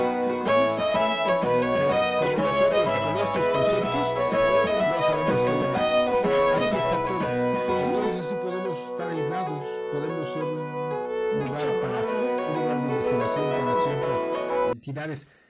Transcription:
Already playing: F#2 F#4 B4
0.00 B2 D#3 B3
0.29 D#3 B3 F#4
0.45 A1 A2 E3 C#4 E4 C#5
0.78 E2 A2 E3 C#4 E4 D#5
0.93 E2 A2 E3 C#4 E4 E5
1.25 E3 C#4 E4 C#5
1.41 B1 B2 D#3 B3 F#4 B4
1.58 C#5
1.72 F#2 B2 D#3 B3 F#4
1.89 F#2 B2 D#3 B3 F#4 D#5
2.21 D#3 B3 F#4 B4
2.37 C#2 G#2 E3 C#4 E4 C#5
2.70 G#1 G#2 E3 C#4 E4 D#5
2.85 G#1 G#2 E3 C#4 E4 E5
3.16 E4 C#5 D#5
3.20 E3 C#4 C#5
3.34 E2 G#2 E3 B3 E4 B4
3.52 D#5
3.66 B1 G#2 E3 B3 E4
3.82 B1 G#2 E3 B3 E4 E5
3.96 F#5
4.07 E5
4.15 E3 B3 E4 C#5
4.29 A1 A2 E3 B3 C#5 D#5
4.33 E4 C#5
4.50 C#5
4.62 E2 A2 E3 B3 E4 D#5
4.67 D#5
4.77 E2 E3 B3 E4 E5 F#5
4.81 A2
4.97 D#5
5.11 E3 B3 E4 C#5
5.15 C#5
5.26 B1 B2 D#3 B3 F#4 B4
5.30 B4
5.44 C#5
5.59 F#2 B2 D#3 B3 F#4
5.74 F#2 B2 D#3 B3 F#4 D#5
6.07 D#3 B3 F#4 B4
6.11 B4
6.23 E2 G#2 E3 B3 E4 C#5
6.55 B1 G#2 E3 B3 E4 D#5
6.60 D#5
6.71 B1 G#2 E3 B3 E4 E5
6.75 E5
6.85 C#5
6.89 B4
6.93 B4
7.04 E3 B3 E4 C#5
7.20 B1 B2 D#3 B3 F#4 B4
7.53 F#2 B2 D#3 B3 F#4
7.68 F#2 B2 D#3 B3 F#4
8.01 D#3 B3 F#4 A4
8.17 B2 F#3 B4
8.50 C#5
8.65 B4
8.99 G#4
9.15 A4
9.31 F#4
9.47 G#4
9.62 A4
10.10 C#5
10.41 B4
10.57 B4
10.91 G#4
11.07 A4
11.40 G#4
11.55 A4
11.89 A4
12.04 B2 F#3 B4
12.08 D#3 B3 F#4
12.38 B2 D#3 B3 C#5
12.43 F#4
12.55 B2 D#3 B3 F#4 B4
12.88 B3 F#4 A4 B4
12.92 D#3
13.03 G#2 E3 B3 E4 B4
13.20 C#5
13.36 G#2 E3 B3 D#5
13.41 E4
13.52 G#2 E3 B3 E4 E5
13.66 E5
13.75 E5
13.85 E3 B3 E4 A4
14.01 A2 E3 C#4 E4 B4
14.32 A2 E3 C#4 C#5 D#5
14.37 E4
14.49 A2 E3 C#4 E4 B4

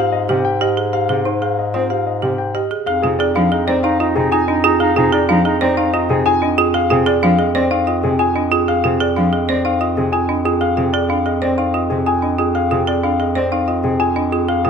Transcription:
Already playing: G#2 G4 F5
0.12 D#5
0.29 C3 G4
0.45 G5
0.61 G4 D#5
0.77 G#4
0.93 G4 F5
1.09 C3 G4 G#4
1.25 D#4 C5
1.42 G#4 F5
1.59 D#5
1.74 C4 F4 C5
1.90 G4 F5
2.06 D#5
2.22 C3 G4
2.38 G5
2.54 G4 D#5
2.71 G#4
2.86 F2 D#4 G#4 F5
3.02 C3 D#4 F4 G#4
3.19 D#4 G#4 D5
3.35 F3 D4 D#4 F5
3.51 D#4 G#4 D#5
3.67 C4 D#4 C5 D5
3.83 D#4 F5
3.99 D#4 F4 D#5
4.15 C3 D#4 G#4
4.32 D#4 F4 G#5
4.48 D4 D#4 D#5
4.64 D#4 F4 G#4
4.80 D#4 G#4 F5
4.96 C3 D#4 F4 G#4
5.13 D#4 G#4 D5
5.29 F3 D4 D#4 F5
5.45 D#4 G#4 D#5
5.61 C4 D#4 C5 D5
5.77 D#4 F5
5.93 D#4 F4 D#5
6.10 C3 D#4 G#4
6.26 D#4 F4 G#5
6.42 D4 D#4 D#5
6.58 F4 G#4
6.74 G#4 F5
6.90 C3 F4 G#4
7.06 G#4 D5
7.23 F3 D4 F5
7.39 G#4 D#5
7.55 C4 C5 D5
7.71 D#4 F5
7.87 F4 D#5
8.04 C3 G#4
8.19 F4 G#5
8.35 D4 D#5
8.52 F4 G#4
8.68 G#4 F5
8.84 C3 F4 G#4
9.00 G#4 D5
9.16 F3 D4 F5
9.33 G#4 D#5
9.49 C4 C5 D5
9.65 D#4 F5
9.80 F4 D#5
9.97 C3 G#4
10.12 F4 G#5
10.29 D4 D#5
10.45 F4 G#4
10.61 G#4 F5
10.77 C3 F4 G#4
10.93 G#4 D5
11.09 D4 F5
11.26 G#4 D#5
11.42 C4 C5 D5
11.58 D#4 F5
11.74 F4 D#5
11.90 C3 G#4
12.06 F4 G#5
12.22 D4 D#5
12.39 F4 G#4
12.55 G#4 F5
12.71 C3 F4 G#4
12.87 G#4 D5
13.03 D4 F5
13.20 G#4 D#5
13.35 C4 C5 D5
13.52 D#4 F5
13.68 F4 D#5
13.84 C3 G#4
14.00 F4 G#5
14.16 D4 D#5
14.32 F4 G#4
14.48 G#4 F5
14.64 C3 F4 G#4

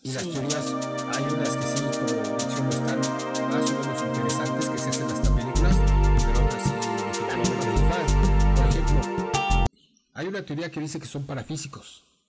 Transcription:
0.17 C3 A#3 D#4 D5, cabasa
0.35 cabasa
0.50 cabasa
0.66 cabasa
0.82 cabasa
0.98 cabasa
1.13 cabasa
1.29 cabasa
1.45 cabasa
1.61 cabasa
1.76 cabasa
1.93 cabasa
2.08 cabasa
2.24 cabasa
2.39 cabasa
2.56 cabasa
2.70 C5, cabasa
2.88 cabasa
3.03 cabasa
3.19 cabasa
3.35 cabasa
3.51 cabasa
3.66 cabasa
3.83 cabasa
3.98 cabasa
4.14 cabasa
4.29 cabasa
4.46 cabasa
4.61 cabasa
4.77 cabasa
4.92 cabasa
5.09 cabasa
5.23 G1 G3 F4 A4 A#4, cabasa
5.41 cabasa
5.55 G1, cabasa
5.71 high conga, cabasa
5.87 cabasa
6.04 cabasa
6.17 D1, low conga, cabasa
6.34 G1, cabasa
6.51 cabasa
6.65 high conga, low conga, cabasa
6.82 cabasa
6.98 cabasa
7.13 cabasa
7.30 cabasa
7.44 high conga, cabasa
7.61 cabasa
7.76 G1, cabasa
7.93 cabasa
8.08 G1, cabasa
8.23 high conga, cabasa
8.40 cabasa
8.56 cabasa
8.71 D1, low conga, cabasa
8.86 G1, cabasa
9.03 cabasa
9.18 high conga, cabasa
9.34 G4, low conga, cabasa
9.50 F1, cabasa

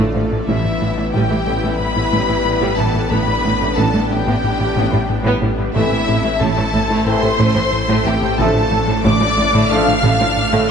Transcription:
Already playing: A1 F3 A3 D4 F4 A4 D5 F5
0.00 A3
0.14 A1 A2 F3
0.31 A2 D3 D4
0.47 A1 A2 E3 G3 B3 E4 G4 B4 E5
0.65 A2
0.81 A1 A2 E3 G3
0.97 A2 E3 A3 B3
1.13 A1 A2 E3 G3 G4 G5
1.30 A2 E3 A3 B3
1.46 A1 A2 E3 A3 B3
1.63 A2 E3 G3
1.78 A2 B4 B5
1.96 A2 E3 E4
2.12 A1 A2 E3 G3
2.28 A2 E3 E4
2.45 A2
2.61 A2 E3 G3
2.78 A1 A2 E3 G3 A4 A5
2.94 A2 E3 E4
3.10 A1 A2 D3 G3 B3 D4 B4 B5
3.28 A2
3.44 A1 A2 D3 B3
3.60 A2 G3 A3 D4
3.77 A1 A2 G3 B3 A4 A5
3.93 A2 G3 A3 D4
4.09 A1 A2 D3 A3 D4 G4 G5
4.26 A2 G3 B3
4.44 A2
4.59 A2 D3 G4
4.76 A1 A2 G3 B3
4.92 A2 G3 G4
5.10 A2
5.24 A2 G3 B3
5.41 A1 A2 G3 B3
5.57 A2 D3 G4
5.73 A1 A2 E3 A3 C4 E4 A4 C5 E5
5.92 A2
6.07 A1 A2 C3 C4
6.23 A2 E3 A3 E4
6.40 A1 A2 A3 A4 A5
6.56 A2 E3 A3 E4
6.73 A1 A2 C3 A3 E4
6.89 A2 A3
7.06 A2 E3 A3 C4 A4 C5 C6
7.22 A2 C3 A4
7.38 A1 A2 A3
7.55 A2 E3 A4
7.73 A2
7.88 A2 A3
8.05 A1 A2 E3 C4 G4 G5
8.22 A2 C3 A4
8.38 A1 A2 D3 F3 A3 D4 A4 D5 A5
8.55 A2
8.71 A1 A2 D3 F3
8.87 A2 F3 A3
9.03 A1 A2 D3 A3 D5 D6
9.20 A2 F3 A3
9.36 A1 A2 D3 A3
9.53 A2 D3 A3
9.69 A2 F3 A3 D4 A4 F5 F6
9.86 A2 D3 D4
10.02 A1 A2 D3 A3
10.19 A2 F3 D4
10.37 A2
10.52 A2 D3 A3

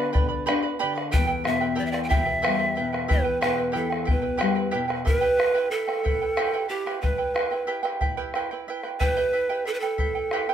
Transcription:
Already playing: D3 B3 B4 D5 B5
0.13 D3 B4 D5 G5 B5, bombo rim, bombo low
0.29 B4 D5 B5
0.46 D4 G4 B4 D5 G5 B5, bombo rim
0.62 B4 D5 B5, bombo rim
0.79 D3 G4 B4 D5 G5 B5
0.95 B4 D5 B5, bombo rim
1.11 E2 E4 G4 B4 E5 G5, bombo low
1.27 E4 B4 G5
1.44 B2 E4 B4 E5 G5, bombo rim
1.61 E4 B4 G5
1.75 E4 G4 B4 D5 E5 G5
1.81 E3
1.86 E5
1.92 E4 B4 D5 G5, bombo rim
2.03 G5
2.09 B2 E4 G4 B4 E5 G5, bombo rim, bombo low
2.25 E4 B4 G5
2.42 E4 G4 B4 E5 G5, bombo rim
2.47 G3
2.59 E4 B4 G5, bombo rim
2.75 E4 B4 E5 G5
2.79 B2
2.93 E4 B4 G5, bombo rim
3.08 E2 E4 G4 B4 E5 G5, bombo rim, bombo low
3.24 E4 B4 G5
3.41 B2 E4 G4 B4 E5 G5, bombo rim
3.58 E4 B4 G5
3.72 E3 E4 G4 B4 E5 G5
3.76 A4, bombo rim
3.90 E4 B4 G5, bombo rim
4.05 B2 E4 B4 E5 G5, bombo low
4.10 B4
4.22 E4 B4 G5
4.37 E4 G4 B4 E5 G5, bombo rim
4.42 G3
4.55 E4 B4 G5
4.71 B2 E4 G4 B4 E5 G5
4.88 E4 B4 G5, bombo rim
5.05 E4 G4 B4 E5 G5, bombo rim, bombo low
5.21 E4 G4 B4 E5 G5
5.37 E4 B4 E5 G5, bombo rim
5.54 E4 G4 B4 E5 G5, bombo rim
5.71 E4 A4 B4 E5 G5
5.87 E4 B4 G5, bombo rim
6.04 E4 B4 E5 G5, bombo low
6.21 E4 B4 G5
6.37 E4 G4 B4 E5 G5, bombo rim
6.53 E4 G4 B4 E5 G5
6.69 E4 G4 B4 E5 G5
6.86 E4 G4 B4 E5 G5, bombo rim
7.01 E4 B4 E5 G5, bombo rim, bombo low
7.18 E4 B4 G5
7.34 E4 B4 E5 G5, bombo rim
7.51 E4 B4 G5, bombo rim
7.67 E4 G4 B4 E5 G5
7.83 E4 G4 B4 E5 G5, bombo rim
8.01 E4 B4 E5 G5, bombo low
8.17 E4 G4 B4 E5 G5
8.34 E4 B4 E5 G5, bombo rim
8.51 E4 B4 G5
8.68 E4 B4 E5 G5
8.83 E4 B4 G5, bombo rim
9.00 E4 G4 B4 E5 G5, bombo rim, bombo low
9.17 E4 G4 B4 E5 G5
9.33 E4 B4 E5 G5
9.49 E4 G4 B4 E5 G5, bombo rim
9.65 E4 A4 B4 E5 G5
9.74 B4
9.80 A4 B4 G5
9.84 E4
9.98 E4 B4 E5 G5, bombo low
10.15 E4 B4 G5
10.31 E4 G4 B4 E5 G5, bombo rim
10.49 E4 G4 B4 E5 G5

